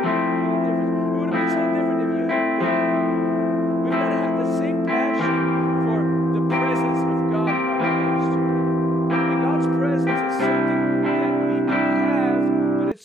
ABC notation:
X:1
M:4/4
L:1/8
Q:"Swing 16ths" 1/4=93
K:Cmix
V:1 name="Clean electric guitar"
[F,A,CE]4 [F,A,CE]3 [A,CE] | [F,A,CE]4 [F,A,CE]3 [A,CE] | [E,B,CG]4 [E,B,CG]3 [B,CG] | [E,B,CG]4 [E,B,CG]3 [B,CG] |
[C,G,DE]2 [C,G,DE]2 [C,G,DE]4 |]